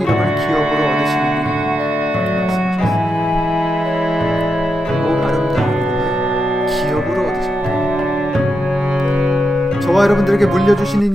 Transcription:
0.04 cello D3, lute A3 F#4, trombone A3, violin F#4
0.09 lute D3, recorder D5, frame drum
1.12 recorder F#5
1.44 trombone A3, violin F#4, recorder F#5, frame drum
1.79 recorder D5
2.14 lute F#3, cello F#3, frame drum
2.48 recorder F#5, frame drum
2.78 cello E3, lute G#3 E4 B4, trombone G#3, violin E4, recorder G#5
2.82 lute E3, frame drum
3.85 recorder C#5
4.20 recorder D5, frame drum
4.53 recorder C#5
4.85 lute C#3 G#3 E4 B4, trombone G#3, recorder B4, frame drum
4.89 cello C#3, violin E4
5.23 frame drum
5.55 cello B2, lute B2 D4 B4, trombone F#3, violin D4, recorder B4, frame drum
6.61 recorder D5
6.95 trombone F#3, violin D4, recorder D5, frame drum
7.28 recorder F#5
7.64 lute D3, cello D3, recorder E5, frame drum
7.98 recorder D5, frame drum
8.33 cello C#3, lute C#3 C#4 G#4, trombone F#3, violin C#4, recorder C#5, frame drum
9.04 recorder B4
9.71 cello C#3, lute C#3 C#4 G#4, trombone F3, violin C#4, recorder C#5, frame drum
10.43 violin F4, frame drum
10.78 violin C#4, frame drum

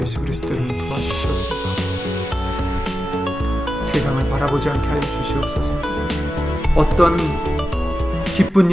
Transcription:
0.02 mid tom
0.15 analog synth bass E2, synth keys B3 E4 G#4, kick, closed hi-hat, high tom, reverse cymbal
0.29 high tom
0.43 analog synth bass E2, synth keys B3 E4 G#4, closed hi-hat
0.56 mid tom
0.70 analog synth bass E2, synth keys B3 E4 G#4, clean electric guitar G#4, closed hi-hat, mid tom
0.97 analog synth bass E2, synth keys B3 E4 G#4, closed hi-hat, floor tom
1.10 clean electric guitar C#5, floor tom
1.24 analog synth bass F#2, analog synth pad A2 C#3 F#3 C#4 F#4, synth keys C#4 F#4 A4, kick, closed hi-hat, crash, downlifter
1.51 synth keys C#4 F#4 A4, clean electric guitar B4, closed hi-hat
1.64 analog synth bass F#2
1.78 analog synth bass F#2, synth keys C#4 F#4 A4, snare, closed hi-hat
2.05 analog synth bass F#2, synth keys C#4 F#4 G#4, closed hi-hat
2.32 analog synth bass F#2, synth keys C#4 F#4 B4, clean electric guitar A4, kick, closed hi-hat
2.59 analog synth bass F#2, synth keys C#4 F#4 A4, kick, closed hi-hat, mid tom
2.86 analog synth bass F#2, synth keys C#4 F#4 A4, clean electric guitar A4, snare, closed hi-hat
3.13 analog synth bass F#2, synth keys C#4 F#4 A4, closed hi-hat
3.27 clean electric guitar C#5
3.40 analog synth bass A1, analog synth pad E3 E4, synth keys C#4 E4 A4, kick, closed hi-hat
3.67 synth keys C#4 E4 B4, clean electric guitar B4, closed hi-hat
3.81 analog synth bass A1
3.94 analog synth bass A1, synth keys C#4 E4 A4, snare, closed hi-hat
4.21 analog synth bass A1, synth keys C#4 E4 A4, kick, closed hi-hat
4.48 analog synth bass A1, synth keys C#4 E4 F#4, clean electric guitar A4, closed hi-hat
4.75 analog synth bass A1, synth keys C#4 E4 A4, kick, closed hi-hat, mid tom
5.02 analog synth bass A1, synth keys C#4 E4 B4, clean electric guitar A4, snare, closed hi-hat
5.29 analog synth bass A1, synth keys C#4 E4 A4, closed hi-hat
5.43 clean electric guitar D5
5.56 analog synth bass D2, analog synth pad D3 F#3 A3 E4, synth keys D4 F#4 A4, kick, closed hi-hat
5.83 synth keys D4 F#4 A4, clean electric guitar B4, closed hi-hat
5.97 analog synth bass D2
6.10 analog synth bass D2, synth keys D4 F#4 A4, snare, closed hi-hat
6.37 analog synth bass D2, synth keys D4 F#4 A4, closed hi-hat
6.64 analog synth bass D2, synth keys D4 F#4 A4, clean electric guitar A4, kick, closed hi-hat
6.91 analog synth bass D2, synth keys D4 F#4 B4, kick, closed hi-hat, mid tom
7.18 analog synth bass D2, synth keys D4 F#4 G#4, clean electric guitar A4, snare, closed hi-hat
7.45 analog synth bass D2, synth keys D4 F#4 A4, closed hi-hat
7.59 clean electric guitar D5
7.72 analog synth bass E2, analog synth pad C#3 E3 G#3 B3, synth keys B3 E4 G#4, clean electric guitar C#5, kick, closed hi-hat
7.99 synth keys B3 E4 G#4, kick, closed hi-hat
8.13 analog synth bass E2
8.26 analog synth bass E2, synth keys B3 E4 G#4, snare, closed hi-hat

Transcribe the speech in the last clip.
예수 그리스도 이름으로 도와주시옵소서. 세상을 바라보지 않게 하여 주시옵소서. 어떤 기쁜